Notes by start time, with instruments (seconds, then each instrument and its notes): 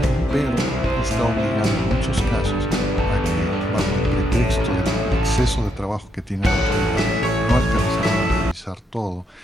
0.02 fingered electric bass C2, twelve-string acoustic guitar C3 E3 G3 C4 E4 C5, kick, closed hi-hat
0.29 fingered electric bass C2, twelve-string acoustic guitar G3 C4 E4 C5
0.57 fingered electric bass C2, twelve-string acoustic guitar C3 E3 G3 C4 E4 C5, snare, closed hi-hat
0.83 fingered electric bass C2, twelve-string acoustic guitar G3 C4 E4 C5, kick
1.10 fingered electric bass A2, twelve-string acoustic guitar G3 C4 E4 C5, closed hi-hat
1.37 fingered electric bass C3, twelve-string acoustic guitar G3 C4 E4 C5
1.63 fingered electric bass A1, twelve-string acoustic guitar C3 E3 G3 C4 E4, snare, closed hi-hat
1.68 twelve-string acoustic guitar C5
1.90 twelve-string acoustic guitar G3 C4 E4 C5, kick
2.17 fingered electric bass G1, twelve-string acoustic guitar G3 B3 D4 A4, kick, closed hi-hat
2.44 fingered electric bass G1, twelve-string acoustic guitar B3 D4 A4
2.70 fingered electric bass G1, twelve-string acoustic guitar G3 B3 D4 A4, snare, closed hi-hat
2.97 fingered electric bass G1, twelve-string acoustic guitar B3 D4 A4, kick
3.24 fingered electric bass E2, twelve-string acoustic guitar G3 B3 D4 A4, closed hi-hat
3.49 fingered electric bass G2, twelve-string acoustic guitar B3 A4
3.54 twelve-string acoustic guitar D4
3.77 fingered electric bass E1, twelve-string acoustic guitar G3 B3 D4 A4, snare, closed hi-hat
4.04 twelve-string acoustic guitar B3 D4 A4, kick
4.31 fingered electric bass A1, twelve-string acoustic guitar A2 A3 C#4 E4 A4, kick, closed hi-hat
4.57 fingered electric bass A1, twelve-string acoustic guitar C#4 E4 A4
4.84 fingered electric bass A1, twelve-string acoustic guitar A2 A3 C#4 E4 A4, snare, closed hi-hat
5.11 fingered electric bass A1, twelve-string acoustic guitar C#4 E4 A4, kick
5.26 snare
5.37 kick, crash
6.44 fingered electric bass A1, twelve-string acoustic guitar A2 A3 C#4 E4 A4, overdriven electric guitar E3, mandolin F#5, kick, crash
6.70 fingered electric bass A1, twelve-string acoustic guitar C#4 E4 A4, open hi-hat
6.96 fingered electric bass A1, twelve-string acoustic guitar A2 A3 C#4 E4 A4, mandolin E5, snare, open hi-hat
7.23 fingered electric bass A1, twelve-string acoustic guitar C#4 E4 A4, mandolin C#5, open hi-hat
7.49 fingered electric bass A1, twelve-string acoustic guitar A3 C#4 E4 A4, mandolin C#5, kick, open hi-hat
7.75 fingered electric bass A1, overdriven electric guitar A2 E3 A3, twelve-string acoustic guitar C#4 E4 A4, open hi-hat
8.02 fingered electric bass A1, twelve-string acoustic guitar A2 A3 C#4 E4 A4, overdriven electric guitar E3, mandolin E5, snare, open hi-hat
8.29 fingered electric bass A#1, twelve-string acoustic guitar C#4 E4 A4, kick, open hi-hat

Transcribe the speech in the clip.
pero está obligando en muchos casos a que, bajo el pretexto del exceso de trabajo que tiene la autoridad, no alcanzaron a revisar todo